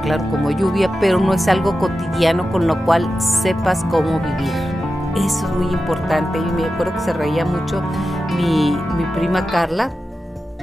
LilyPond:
\new Staff \with { instrumentName = "Clean electric guitar" } { \time 4/4 \key a \dorian \tempo 4 = 100 a,8 c'8 a8 e'8 e8 c'8 e'8 c'8 | a,8 c'8 a8 e'8 e8 c'8 d'16 e'16 c'8 | d8 a8 fis8 e'8 fis8 a8 e'8 a8 | d8 a8 fis8 d'16 e'16 fis8 a8 e'8 g16 a16 | }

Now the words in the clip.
claro, como lluvia, pero no es algo cotidiano con lo cual sepas cómo vivir. Eso es muy importante y me acuerdo que se reía mucho mi, mi prima Carla